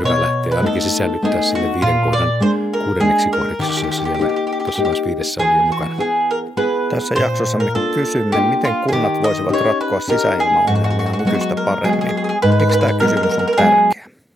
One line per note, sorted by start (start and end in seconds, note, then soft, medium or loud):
0.04 0.62 B2 soft
0.04 0.47 C#5 medium
0.52 0.64 B4 medium
0.62 1.10 A3 soft
0.62 1.10 B3 soft
0.62 1.11 D#4 soft
0.66 1.26 A4 medium
1.22 1.70 A3 soft
1.22 1.70 B3 soft
1.22 1.71 D#4 soft
1.22 1.53 G#4 medium
1.55 1.82 F#4 medium
1.82 2.40 A#2 medium
1.82 2.15 F4 medium
2.13 2.39 D5 medium
2.40 2.88 G#3 soft
2.40 2.89 A#3 soft
2.40 2.89 D4 soft
2.40 2.51 C5 medium
2.73 2.99 A#4 medium
3.00 3.48 G#3 soft
3.00 3.48 A#3 soft
3.00 3.48 D4 soft
3.00 3.30 G#4 medium
3.33 3.61 A#4 medium
3.59 4.17 D#3 medium
3.59 3.68 G4 medium
3.69 3.76 G4 soft
3.77 3.82 G4 soft
3.83 3.90 G4 soft
3.91 3.97 G4 soft
3.98 4.04 G4 soft
4.05 4.12 G4 soft
4.15 4.20 G4 soft
4.19 4.67 A#3 soft
4.19 4.67 D#4 soft
4.19 4.67 G4 soft
4.19 4.28 G4 soft
4.29 4.35 G4 soft
4.36 4.44 G4 soft
4.47 4.51 G4 soft
4.53 4.59 G4 soft
4.60 4.66 G4 soft
4.67 4.74 G4 soft
4.75 5.26 A#3 soft
4.75 5.26 D#4 soft
4.75 4.82 G4 soft
4.75 5.27 G4 soft
4.85 4.91 G4 soft
4.92 4.99 G4 soft
5.39 5.97 E3 soft
5.39 5.69 G#4 medium
5.72 6.00 F#4 medium
5.98 6.46 B3 soft
5.98 6.46 E4 soft
5.98 6.46 G#4 soft
5.98 6.29 G#4 medium
6.31 6.38 A#4 medium
6.57 7.05 B3 soft
6.57 7.05 E4 soft
6.57 7.06 G#4 soft
6.57 7.13 B4 medium
7.16 7.75 A#2 medium
7.16 7.59 C5 medium
7.60 7.75 A#4 medium
7.75 8.22 A#3 soft
7.75 8.23 D4 soft
7.75 8.23 F4 soft
7.75 8.36 A4 medium
8.32 8.81 A#3 soft
8.32 8.81 D4 soft
8.32 8.82 F4 soft
8.32 8.62 G4 medium
8.65 8.85 F4 medium
8.88 9.49 D#3 medium
8.88 8.92 G#4 medium
8.93 9.22 G4 medium
9.24 9.50 D#5 medium
9.49 9.97 C#4 soft
9.49 9.97 D#4 soft
9.49 9.97 G4 soft
9.53 9.80 C#5 medium
9.81 10.07 B4 medium
10.07 10.55 C#4 soft
10.07 10.55 D#4 soft
10.07 10.56 G4 soft
10.07 10.38 A#4 medium
10.40 10.66 G#4 medium
10.67 11.24 G#2 medium
10.67 10.74 F#4 medium
10.75 10.83 F#4 medium
10.84 10.89 F#4 medium
10.90 10.98 F#4 soft
10.99 11.05 F#4 soft
11.06 11.12 F#4 soft
11.13 11.18 F#4 medium
11.19 11.26 F#4 soft
11.25 11.73 F#3 soft
11.25 11.73 G#3 soft
11.25 11.74 B3 soft
11.25 11.33 F#4 medium
11.34 11.40 F#4 soft
11.41 11.50 F#4 medium
11.57 11.83 A#4 medium
11.84 12.32 F#3 soft
11.84 12.32 G#3 soft
11.84 12.33 B3 soft
11.84 11.92 G#4 medium
11.93 12.00 G#4 soft
12.01 12.08 G#4 soft
12.09 12.16 G#4 soft
12.17 12.23 G#4 soft
12.24 12.28 G#4 soft
12.29 12.37 G#4 soft
12.42 13.00 G#2 medium
12.42 12.50 B4 medium
12.52 12.58 B4 soft
12.60 12.67 B4 medium
12.69 12.72 B4 medium
12.74 12.80 B4 medium
12.81 12.87 B4 medium
12.88 12.96 B4 medium
13.00 13.48 F#3 soft
13.00 13.48 G#3 soft
13.00 13.48 B3 soft
13.00 13.07 A#4 medium
13.08 13.16 A#4 medium
13.17 13.22 A#4 medium
13.23 13.30 A#4 medium
13.31 13.38 A#4 medium
13.39 13.47 A#4 soft
13.48 13.52 A#4 medium
13.53 13.60 A#4 soft
13.58 13.93 F#3 soft
13.58 13.93 G#3 soft
13.58 13.93 B3 medium
13.58 13.93 G#4 medium